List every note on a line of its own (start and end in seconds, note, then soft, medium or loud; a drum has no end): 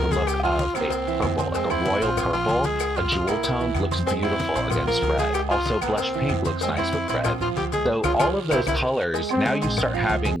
0.00 0.69 C#2 medium
0.00 0.13 A#4 loud
0.11 0.38 G#3 medium
0.11 0.29 G#4 loud
0.11 0.38 G#4 medium
0.11 0.38 G#5 medium
0.11 cowbell medium
0.11 high conga medium
0.11 short guiro medium
0.11 maracas medium
0.27 0.43 G4 loud
0.27 cowbell medium
0.27 low agogo loud
0.27 long guiro medium
0.27 claves medium
0.27 maracas medium
0.43 0.76 F4 medium
0.43 0.69 F4 medium
0.43 0.70 F5 medium
0.43 0.70 F6 medium
0.43 high conga soft
0.43 low agogo medium
0.43 maracas soft
0.59 cowbell medium
0.59 high conga medium
0.59 short guiro medium
0.59 maracas soft
0.75 1.19 C2 medium
0.75 1.01 A#3 medium
0.75 1.38 C4 loud
0.75 1.02 A#4 medium
0.75 1.01 A#5 medium
0.75 cowbell medium
0.75 high conga soft
0.75 low agogo loud
0.75 short guiro medium
0.75 claves medium
0.75 maracas medium
0.90 cowbell loud
0.90 high conga soft
0.90 low agogo medium
0.90 long guiro medium
0.90 maracas medium
1.07 1.33 E3 medium
1.07 1.33 E4 medium
1.07 1.33 E5 medium
1.07 high conga soft
1.07 maracas soft
1.22 1.96 F2 loud
1.22 cowbell medium
1.22 high conga medium
1.22 low timbale medium
1.22 low agogo loud
1.22 short guiro medium
1.22 claves medium
1.22 maracas soft
1.38 1.52 C4 medium
1.38 1.52 C5 medium
1.38 1.52 C6 medium
1.38 cowbell medium
1.38 high conga medium
1.38 short guiro medium
1.38 maracas medium
1.54 1.68 G#3 medium
1.54 1.72 C4 medium
1.54 1.68 G#4 medium
1.54 1.68 G#5 medium
1.54 cowbell medium
1.54 high conga soft
1.54 long guiro medium
1.54 maracas medium
1.70 1.96 C4 medium
1.70 2.04 E4 loud
1.70 1.96 C5 medium
1.70 1.97 C6 medium
1.70 high conga soft
1.70 low agogo loud
1.70 claves medium
1.70 maracas soft
1.86 cowbell medium
1.86 high conga medium
1.86 short guiro medium
1.86 maracas soft
2.01 2.45 A#1 medium
2.01 2.28 C4 medium
2.01 2.32 F4 loud
2.01 2.28 C5 medium
2.01 2.28 C6 medium
2.01 cowbell medium
2.01 low agogo medium
2.01 short guiro medium
2.01 maracas medium
2.17 cowbell loud
2.17 high conga soft
2.17 low conga medium
2.17 low agogo loud
2.17 long guiro medium
2.17 claves medium
2.17 maracas medium
2.33 2.60 F3 medium
2.33 2.67 F4 medium
2.33 2.60 F4 medium
2.33 2.60 F5 medium
2.33 high conga soft
2.33 low agogo medium
2.33 maracas soft
2.49 3.22 C#2 medium
2.49 cowbell medium
2.49 high conga medium
2.49 low agogo medium
2.49 short guiro medium
2.49 maracas soft
2.64 2.91 G#3 medium
2.64 2.91 G#4 medium
2.64 2.98 G#4 loud
2.64 2.91 G#5 medium
2.64 cowbell medium
2.64 high conga medium
2.64 short guiro medium
2.64 maracas medium
2.80 cowbell medium
2.80 high conga soft
2.80 low agogo loud
2.80 long guiro medium
2.80 claves medium
2.80 maracas medium
2.96 3.31 F4 medium
2.96 3.23 F4 medium
2.96 3.23 F5 medium
2.96 3.23 F6 medium
2.96 high conga soft
2.96 low agogo medium
2.96 maracas soft
3.12 cowbell medium
3.12 high conga medium
3.12 short guiro medium
3.12 maracas soft
3.27 3.72 C2 medium
3.27 3.54 A#3 medium
3.27 3.76 E4 medium
3.27 3.54 A#4 medium
3.27 3.54 A#5 medium
3.27 cowbell medium
3.27 high conga soft
3.27 low agogo loud
3.27 short guiro medium
3.27 claves medium
3.27 maracas medium
3.43 cowbell loud
3.43 high conga soft
3.43 low agogo medium
3.43 long guiro medium
3.43 maracas medium
3.60 3.86 E3 medium
3.60 3.86 E4 medium
3.60 3.86 E5 medium
3.60 high conga soft
3.60 maracas soft
3.74 4.49 F2 loud
3.74 cowbell medium
3.74 high conga medium
3.74 low agogo loud
3.74 short guiro medium
3.74 claves medium
3.74 maracas soft
3.91 4.04 C4 medium
3.91 4.05 C5 medium
3.91 4.05 C6 medium
3.91 cowbell medium
3.91 high conga medium
3.91 short guiro medium
3.91 maracas medium
4.06 4.20 G#3 medium
4.06 4.14 C4 loud
4.06 4.20 G#4 medium
4.06 4.20 G#5 medium
4.06 cowbell loud
4.06 high conga soft
4.06 long guiro medium
4.06 maracas medium
4.22 4.49 C4 medium
4.22 4.72 E4 loud
4.22 4.49 C5 medium
4.22 4.49 C6 medium
4.22 high conga soft
4.22 low agogo loud
4.22 claves medium
4.22 maracas soft
4.39 cowbell medium
4.39 high conga loud
4.39 short guiro medium
4.39 maracas soft
4.54 4.99 A#1 medium
4.54 4.81 C4 medium
4.54 4.81 C5 medium
4.54 4.81 C6 medium
4.54 cowbell medium
4.54 low agogo medium
4.54 short guiro medium
4.54 maracas medium
4.70 4.87 F4 medium
4.70 cowbell loud
4.70 high conga soft
4.70 low conga medium
4.70 low agogo loud
4.70 long guiro medium
4.70 claves medium
4.70 maracas medium
4.86 5.13 F3 medium
4.86 5.13 F4 medium
4.86 5.16 A#4 loud
4.86 5.13 F5 medium
4.86 high conga soft
4.86 low agogo medium
4.86 maracas soft
5.01 5.76 C#2 loud
5.01 cowbell medium
5.01 high conga medium
5.01 low agogo medium
5.01 short guiro medium
5.01 maracas soft
5.18 5.45 G#3 medium
5.18 5.33 G#4 loud
5.18 5.45 G#4 medium
5.18 5.45 G#5 medium
5.18 cowbell medium
5.18 high conga medium
5.18 short guiro medium
5.18 maracas medium
5.33 5.42 G4 loud
5.33 cowbell medium
5.33 high conga soft
5.33 low agogo loud
5.33 long guiro medium
5.33 claves medium
5.33 maracas medium
5.50 5.76 F4 medium
5.50 5.80 F4 loud
5.50 5.76 F5 medium
5.50 5.77 F6 medium
5.50 high conga soft
5.50 low agogo medium
5.50 maracas soft
5.66 cowbell medium
5.66 high conga medium
5.66 short guiro medium
5.66 maracas soft
5.81 6.26 C2 medium
5.81 6.08 A#3 medium
5.81 6.41 C4 loud
5.81 6.08 A#4 medium
5.81 6.08 A#5 medium
5.81 cowbell medium
5.81 high conga soft
5.81 low agogo loud
5.81 short guiro medium
5.81 claves medium
5.81 maracas medium
5.97 cowbell loud
5.97 high conga soft
5.97 low agogo medium
5.97 long guiro medium
5.97 maracas medium
6.13 6.40 E3 medium
6.13 6.40 E4 medium
6.13 6.40 E5 medium
6.13 high conga soft
6.13 maracas soft
6.29 7.03 F2 loud
6.29 cowbell medium
6.29 high conga medium
6.29 low agogo loud
6.29 short guiro medium
6.29 claves medium
6.29 maracas soft
6.45 6.59 C4 medium
6.45 6.59 C5 medium
6.45 6.59 C6 medium
6.45 cowbell medium
6.45 high conga medium
6.45 short guiro medium
6.45 maracas medium
6.61 6.75 G#3 medium
6.61 6.69 C4 medium
6.61 6.75 G#4 medium
6.61 6.75 G#5 medium
6.61 cowbell medium
6.61 high conga soft
6.61 long guiro medium
6.61 maracas medium
6.77 7.03 C4 medium
6.77 7.07 E4 loud
6.77 7.04 C5 medium
6.77 7.04 C6 medium
6.77 high conga soft
6.77 low agogo loud
6.77 claves medium
6.77 maracas soft
6.93 cowbell medium
6.93 high conga medium
6.93 short guiro medium
6.93 maracas soft
7.08 7.53 A#1 medium
7.08 7.35 C4 medium
7.08 7.16 E4 medium
7.08 7.35 C5 medium
7.08 7.35 C6 medium
7.08 cowbell medium
7.08 low agogo medium
7.08 short guiro medium
7.08 maracas medium
7.24 7.32 F4 medium
7.24 cowbell loud
7.24 high conga soft
7.24 low conga medium
7.24 low agogo loud
7.24 long guiro medium
7.24 claves medium
7.24 maracas medium
7.41 7.67 F3 medium
7.41 7.67 F4 medium
7.41 7.48 F4 medium
7.41 7.67 F5 medium
7.41 high conga soft
7.41 low conga medium
7.41 low agogo medium
7.41 maracas soft
7.56 7.85 C#2 medium
7.56 7.64 G4 medium
7.56 cowbell medium
7.56 high conga medium
7.56 low agogo medium
7.56 short guiro medium
7.56 maracas soft
7.72 7.86 G#3 medium
7.72 7.87 G#4 medium
7.72 7.86 G#4 medium
7.72 7.86 G#5 medium
7.72 cowbell medium
7.72 high conga medium
7.72 short guiro medium
7.72 maracas medium
8.03 8.15 C#2 medium
8.03 8.14 F4 loud
8.03 8.12 F4 medium
8.03 8.14 G#4 loud
8.03 8.14 C#5 medium
8.03 cowbell medium
8.03 high conga loud
8.03 high timbale medium
8.03 long guiro loud
8.03 claves loud
8.03 maracas medium
8.19 8.31 C#2 medium
8.19 8.27 F4 medium
8.19 8.30 F4 loud
8.19 8.30 G#4 medium
8.19 8.30 C#5 loud
8.19 cowbell medium
8.19 high conga loud
8.19 high timbale medium
8.19 long guiro loud
8.19 claves medium
8.19 maracas loud
8.51 8.63 C2 loud
8.51 8.60 E4 medium
8.51 8.61 G4 loud
8.51 8.61 A#4 loud
8.51 8.61 C5 loud
8.51 cowbell loud
8.51 high conga medium
8.51 high timbale loud
8.51 long guiro loud
8.51 claves loud
8.51 maracas loud
8.67 8.79 C2 loud
8.67 8.75 E4 medium
8.67 8.77 G4 medium
8.67 8.77 A#4 medium
8.67 8.77 C5 medium
8.67 cowbell medium
8.67 high conga loud
8.67 high timbale medium
8.67 long guiro medium
8.67 claves loud
8.67 maracas medium
9.14 9.27 G#3 medium
9.14 9.27 G#4 medium
9.14 9.28 G#5 medium
9.14 cowbell loud
9.14 high conga soft
9.14 long guiro medium
9.14 maracas medium
9.29 9.56 C4 medium
9.29 9.48 C4 medium
9.29 9.56 C5 medium
9.29 9.57 C6 medium
9.29 high conga soft
9.29 low agogo loud
9.29 claves medium
9.29 maracas soft
9.46 9.78 G#3 medium
9.46 cowbell medium
9.46 high conga medium
9.46 short guiro medium
9.46 maracas soft
9.62 10.06 A#1 medium
9.62 9.88 C4 medium
9.62 9.88 C5 medium
9.62 9.88 C6 medium
9.62 cowbell medium
9.62 low agogo medium
9.62 short guiro medium
9.62 maracas medium
9.77 cowbell loud
9.77 high conga soft
9.77 low conga medium
9.77 low agogo loud
9.77 long guiro medium
9.77 claves medium
9.77 maracas medium
9.94 10.20 F3 medium
9.94 10.20 F4 medium
9.94 10.20 F5 medium
9.94 high conga soft
9.94 low agogo medium
9.94 maracas soft
10.09 10.36 C#2 loud
10.09 cowbell medium
10.09 high conga medium
10.09 low agogo medium
10.09 short guiro medium
10.09 maracas soft
10.25 10.36 G#3 medium
10.25 10.36 G#4 medium
10.25 10.36 G#5 medium
10.25 cowbell medium
10.25 high conga medium
10.25 short guiro medium
10.25 maracas medium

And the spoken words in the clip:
the look of a purple, like a royal purple, a jewel tone looks beautiful against red. Also, blush pink looks nice with red. So all of those colors, now you start having